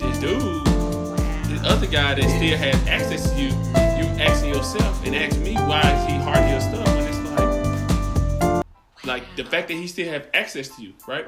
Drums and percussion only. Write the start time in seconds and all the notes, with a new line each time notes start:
0.01 shaker
0.14 closed hi-hat, shaker
0.27 shaker
0.40 closed hi-hat, floor tom, shaker
0.53 shaker
0.66 kick, snare, closed hi-hat, shaker
0.80 shaker
0.92 closed hi-hat, floor tom, shaker
1.05 shaker
1.18 kick, closed hi-hat, shaker
1.31 shaker
1.44 closed hi-hat, shaker
1.56 shaker
1.69 kick, snare, closed hi-hat, shaker
1.83 shaker
1.95 closed hi-hat, floor tom, shaker
2.08 shaker
2.22 kick, closed hi-hat, shaker
2.33 shaker
2.47 closed hi-hat, floor tom, shaker
2.59 shaker
2.72 kick, snare, closed hi-hat, shaker
2.85 shaker
2.98 closed hi-hat, floor tom, shaker
3.10 shaker
3.23 kick, closed hi-hat, shaker
3.36 shaker
3.49 closed hi-hat, shaker
3.63 shaker
3.75 kick, snare, closed hi-hat, shaker
3.89 shaker
4.02 closed hi-hat, floor tom, shaker
4.14 shaker
4.28 kick, closed hi-hat, shaker
4.41 shaker
4.54 closed hi-hat, floor tom, shaker
4.67 shaker
4.80 kick, snare, closed hi-hat, shaker
4.93 shaker
5.06 closed hi-hat, floor tom, shaker
5.18 shaker
5.31 kick, closed hi-hat, shaker
5.44 shaker
5.57 closed hi-hat, shaker
5.69 shaker
5.82 kick, snare, closed hi-hat, shaker
5.96 shaker
6.09 closed hi-hat, floor tom, shaker
6.21 shaker
6.35 kick, closed hi-hat, shaker
6.48 shaker
6.61 closed hi-hat, floor tom, shaker
6.75 shaker
6.86 kick, snare, closed hi-hat, shaker
7.00 shaker
7.12 closed hi-hat, floor tom, shaker
7.25 shaker
7.38 kick, closed hi-hat, shaker
7.52 shaker
7.64 closed hi-hat, shaker
7.77 shaker
7.89 kick, snare, closed hi-hat, shaker
8.02 shaker
8.15 kick, closed hi-hat, floor tom, shaker
8.29 shaker
8.41 closed hi-hat, shaker
8.55 shaker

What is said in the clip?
this dude, Wow. the other guy that Yeah. still had access to you, Mhm. you asking yourself and ask me, why is he harding your stuff when it's like, like the fact that he still have access to you, right?